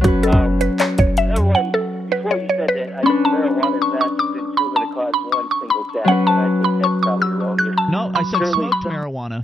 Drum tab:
HH |x-x---x-x-x-x-x-|----------------|----------------|----------------|
CP |--------x-------|----------------|----------------|----------------|
BD |o--o------o-----|----------------|----------------|----------------|

HH |----------------|----------------|
CP |----------------|----------------|
BD |----------------|----------------|